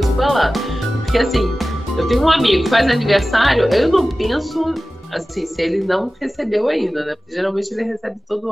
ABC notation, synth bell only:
X:1
M:4/4
L:1/16
Q:1/4=114
K:Ador
V:1 name="Synth bell"
z4 d'2 f'2 e'2 d'4 c' d'- | d'6- d' z6 z c'2 | b2 e'2 d'2 d'2 e'8 | f'2 e'2 d'4 b6 z2 |]